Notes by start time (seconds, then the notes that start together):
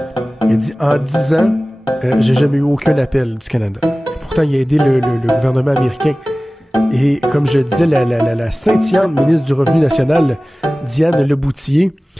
Already playing: C3
0.17 B2
0.42 A2
0.91 B2
1.14 C3
1.39 A2
1.88 C3
2.12 A2
2.37 B2
2.86 C3
3.83 E3 E4
4.07 B4
4.32 A4
4.79 D3 G4
5.03 F#4
5.29 C3 E4
5.76 B2 F#4
6.00 G4
6.26 A4
6.74 A2 G4
7.23 B2 F#4
7.48 A4
7.72 G2 G4
7.95 F#4
8.20 E4
8.69 A2 F#4
8.94 G4
9.17 B2 E4
9.67 E3 G4
9.91 E4
10.15 F#4
10.64 D3 G4
11.13 C3